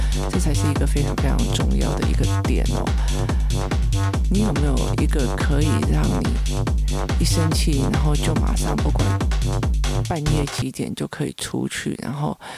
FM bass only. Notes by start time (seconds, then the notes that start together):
0.12 G1
0.54 G2
0.97 G1
1.39 G1
1.81 G1
2.23 G2
2.66 G1
3.08 G1
3.50 G1
3.92 G2
4.35 G1
4.77 G1
5.19 G1
5.61 G2
6.04 G1
6.46 G1
6.88 G1
7.30 G2
7.73 G1
8.15 G1
8.57 G1
8.99 G2
9.42 G1
9.84 G1
10.26 G1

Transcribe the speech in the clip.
这才是一个非常非常重要的一个点哦。你有没有一个可以让你一生气，然后就马上不管半夜几点就可以出去，然后